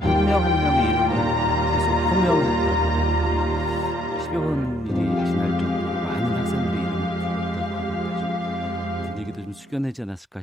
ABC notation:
X:1
M:4/4
L:1/8
Q:1/4=45
K:Fm
V:1 name="Violin section"
g2 b4- b z | f8 |]
V:2 name="Felt piano"
E,,2 B,,2 [FGB]4 | [F,,F,FGg]8 |]
V:3 name="Viola section"
[G,F]8 | [A,G]8 |]
V:4 name="Cello section" clef=bass
E,,8 | F,,8 |]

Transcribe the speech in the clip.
한명한 명의 이름을 계속 호명했다고 하고 뭐 10여 번이 지날 정도로 많은 학생들의 이름을 불렀다고 하는데 좀 분위기도 좀 숙연해지 않았을까